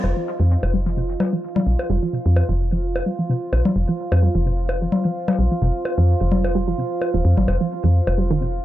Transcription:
Already playing: ambient pad D#5
0.04 fm bass F1, ambient pad F4, low bongo
0.17 synth pluck F3
0.25 ambient pad C5
0.38 fm bass F2, synth pluck F3, ambient pad F5
0.63 fm bass F1, low bongo
0.74 synth pluck G3
0.86 synth pluck F3
0.97 synth pluck C3
1.20 low bongo, low conga
1.33 synth pluck F3
1.56 synth pluck F3, low conga
1.67 fm bass A#1
1.79 low bongo
1.90 fm bass F1, synth pluck G3
2.03 synth pluck F3
2.13 synth pluck C3
2.26 fm bass F2
2.36 low bongo
2.49 fm bass F1, synth pluck F3
2.72 synth pluck F3
2.96 low bongo
3.06 synth pluck G3
3.19 synth pluck F3
3.29 synth pluck C3
3.53 fm bass A#1, low bongo
3.65 synth pluck F3, low conga
3.76 fm bass F1
3.89 synth pluck F3
4.12 fm bass F2, low bongo
4.22 synth pluck G3
4.35 fm bass F1, synth pluck F3
4.46 synth pluck C3
4.69 low bongo
4.82 synth pluck F3
4.92 low conga
5.05 synth pluck F3
5.28 low bongo, low conga
5.39 fm bass A#1, synth pluck G3
5.51 synth pluck F3
5.62 fm bass F1, synth pluck C3
5.85 low bongo
5.98 fm bass F2, synth pluck F3
6.21 fm bass F1, synth pluck F3
6.32 low conga
6.44 low bongo
6.55 synth pluck G3
6.68 synth pluck F3
6.78 synth pluck C3
7.01 low bongo
7.14 fm bass D#1, synth pluck F3
7.25 fm bass F2
7.37 fm bass G#1, synth pluck F3, low conga
7.48 fm bass F1, low bongo
7.61 synth pluck F3
7.84 fm bass F2, synth pluck F3
8.07 fm bass F1, low bongo
8.18 synth pluck G3
8.31 synth pluck D#3
8.41 synth pluck C3

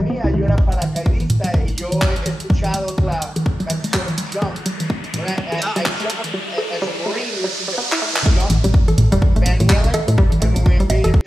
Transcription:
0.00 synth arpeggio sound G3, high tom
0.10 synth arpeggio sound B3
0.24 fm bass C2, synth arpeggio sound E4
0.34 synth arpeggio sound A3, high tom
0.48 fm bass A1, synth arpeggio sound E3, mid tom
0.58 synth arpeggio sound A3, kick, riser
0.72 closed hi-hat
0.82 closed hi-hat, high tom
0.96 synth arpeggio sound G3, closed hi-hat
1.06 kick
1.20 synth arpeggio sound A4, closed hi-hat, high tom
1.30 closed hi-hat, mid tom
1.44 synth arpeggio sound G3, closed hi-hat
1.54 kick, high tom
1.68 synth arpeggio sound A3, closed hi-hat
1.78 closed hi-hat
1.92 closed hi-hat, high tom
2.02 synth arpeggio sound G3, kick, clap
2.16 closed hi-hat
2.26 synth arpeggio sound A4, closed hi-hat, high tom
2.40 closed hi-hat
2.50 synth arpeggio sound G3, kick
2.64 closed hi-hat, high tom
2.74 synth arpeggio sound A3, closed hi-hat
2.88 closed hi-hat
2.98 kick, high tom
3.12 synth arpeggio sound G3, closed hi-hat
3.22 closed hi-hat
3.36 synth arpeggio sound A4, closed hi-hat, high tom
3.46 kick
3.60 synth arpeggio sound G3, closed hi-hat
3.70 closed hi-hat, high tom
3.84 synth arpeggio sound A3, closed hi-hat
3.94 kick, clap
4.08 closed hi-hat, high tom
4.18 synth arpeggio sound G3, closed hi-hat
4.32 closed hi-hat
4.42 synth arpeggio sound A4, kick, high tom
4.56 closed hi-hat
4.66 synth arpeggio sound G3, closed hi-hat
4.80 closed hi-hat, high tom
4.90 synth arpeggio sound A3, kick
5.04 closed hi-hat
5.14 closed hi-hat, mid tom, high tom
5.28 synth arpeggio sound G3, closed hi-hat
5.38 kick
5.52 synth arpeggio sound A4, closed hi-hat, high tom
5.62 closed hi-hat
5.76 synth arpeggio sound G3, closed hi-hat
5.86 kick, clap, high tom
6.00 synth arpeggio sound A3, closed hi-hat
6.10 closed hi-hat
6.24 closed hi-hat, high tom
6.34 synth arpeggio sound G3
6.58 synth arpeggio sound A4
6.82 synth arpeggio sound G3
7.06 synth arpeggio sound A3
7.44 synth arpeggio sound G3
7.68 synth arpeggio sound G3
7.78 synth arpeggio sound B3
7.92 synth arpeggio sound E4, clap
8.02 synth arpeggio sound A3
8.16 synth arpeggio sound E3, clap
8.26 synth arpeggio sound A3, kick
8.40 closed hi-hat
8.50 fm bass A1, closed hi-hat, high tom
8.64 fm bass A1, synth arpeggio sound G3, closed hi-hat
8.74 kick
8.88 synth arpeggio sound A4, closed hi-hat, high tom
8.98 fm bass A1, closed hi-hat, mid tom
9.12 fm bass E1, synth arpeggio sound G3, closed hi-hat
9.22 kick, high tom
9.36 fm bass A1, synth arpeggio sound A3, closed hi-hat
9.46 fm bass A1, closed hi-hat
9.60 fm bass A2, closed hi-hat, high tom
9.70 synth arpeggio sound G3, kick, clap
9.84 fm bass C2, closed hi-hat
9.94 synth arpeggio sound A4, closed hi-hat, high tom, high bongo
10.08 fm bass A2, closed hi-hat
10.18 synth arpeggio sound G3, kick
10.32 closed hi-hat, high tom
10.42 fm bass A1, synth arpeggio sound A3, closed hi-hat
10.56 fm bass A1, closed hi-hat
10.66 kick, high tom
10.80 synth arpeggio sound G3, closed hi-hat
10.90 fm bass A1, closed hi-hat, high bongo
11.04 fm bass E1, synth arpeggio sound A4, closed hi-hat, high tom
11.14 kick

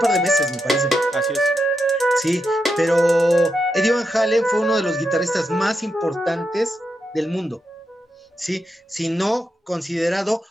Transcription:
0.04 flute F#5, closed hi-hat
0.15 closed hi-hat
0.26 flute D5, closed hi-hat
0.37 closed hi-hat
0.43 closed hi-hat
0.48 closed hi-hat
0.53 closed hi-hat
0.59 closed hi-hat
0.69 flute C#5, snare, closed hi-hat
0.91 flute B4, snare, closed hi-hat
1.02 closed hi-hat
1.13 flute C#5, closed hi-hat
1.24 closed hi-hat
1.35 flute D5, closed hi-hat
1.46 closed hi-hat
1.56 flute C#5, closed hi-hat
1.78 flute C#5, closed hi-hat
1.89 closed hi-hat
2.00 flute B4, closed hi-hat
2.11 closed hi-hat
2.16 closed hi-hat
2.22 closed hi-hat
2.27 closed hi-hat
2.33 closed hi-hat
2.44 flute A4, closed hi-hat
2.65 flute G#4, snare, closed hi-hat
2.76 closed hi-hat
2.87 flute B4, closed hi-hat
2.98 closed hi-hat
3.09 closed hi-hat
3.20 closed hi-hat
3.31 flute C#5, closed hi-hat
3.38 closed hi-hat
3.45 closed hi-hat
3.52 flute F#5
3.74 flute D5
4.18 flute C#5
4.40 flute B4
4.61 flute C#5
4.83 flute D5
5.04 flute C#5
5.27 flute B4
5.49 flute A4
5.92 flute G#4
6.13 flute F#4
6.35 flute A4
6.79 flute B4
7.00 flute F#5
7.22 flute D5
7.65 flute C#5
7.87 flute B4
8.08 flute C#5
8.30 flute D5
8.52 flute C#5
8.74 flute C#5
8.95 flute B4
9.40 flute A4
9.61 flute G#4
9.82 flute B4
10.26 flute C#5

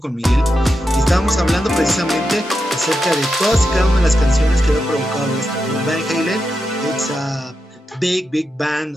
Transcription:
0.23 808-style bass A1, supersaw synth A3 C4 G4 B4 E5, grand piano C4 E4 G4, clean electric guitar B4, kick, snare, closed hi-hat, riser
0.27 grand piano B4
0.46 closed hi-hat
0.56 clean electric guitar G4
0.66 kick, snare, closed hi-hat
0.87 clean electric guitar A4, closed hi-hat
0.91 closed hi-hat
0.94 closed hi-hat
1.05 808-style bass C2, grand piano A#3 D4 E4, supersaw synth A#3 D4 A4 C5 E5, ambient pad D4, kick, snare, closed hi-hat
1.09 grand piano A4
1.28 closed hi-hat, high woodblock
1.49 clean electric guitar G4, kick, snare, closed hi-hat
1.67 808-style bass C2, ambient pad F3, supersaw synth A3 D4 G4 C5 F5, grand piano C4 D4 G4 A4, clean electric guitar F4, closed hi-hat
1.73 closed hi-hat
1.76 closed hi-hat
1.90 kick, snare, closed hi-hat
2.10 clean electric guitar F4, snare, closed hi-hat
2.31 kick, snare, closed hi-hat
2.51 clean electric guitar B4, snare, closed hi-hat, high woodblock
2.55 closed hi-hat
2.58 closed hi-hat
2.70 808-style bass D2, supersaw synth A3 D4 F4 C5 E5, grand piano C4 F4 A4 E5, kick, snare, closed hi-hat
2.82 snare
2.93 clean electric guitar A4, snare, closed hi-hat
3.03 snare
3.13 kick, snare, closed hi-hat
3.24 clean electric guitar C5, snare
3.34 snare, closed hi-hat
3.37 closed hi-hat
3.41 snare, closed hi-hat
3.51 808-style bass A1, ambient pad A2 G3 C4 A4, supersaw synth A3 C4 G4 B4 E5, grand piano C4 E4 G4, clean electric guitar C5, kick
3.57 grand piano A4

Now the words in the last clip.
con Miguel, y estábamos hablando precisamente acerca de todas y cada una de las canciones que había provocado esto, ¿no? Van Halen, it's a big, big band